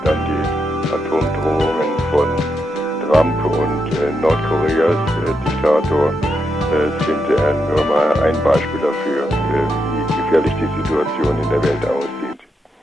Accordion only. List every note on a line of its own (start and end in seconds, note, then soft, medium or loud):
0.00 6.19 G5 medium
0.00 12.33 E6 medium
0.06 3.11 B4 medium
0.06 3.11 D6 medium
3.14 6.20 A4 medium
3.14 6.20 A5 medium
6.22 9.28 B4 medium
6.22 12.33 G5 medium
6.22 9.28 D6 medium
9.31 12.33 A4 medium
9.31 12.33 C6 medium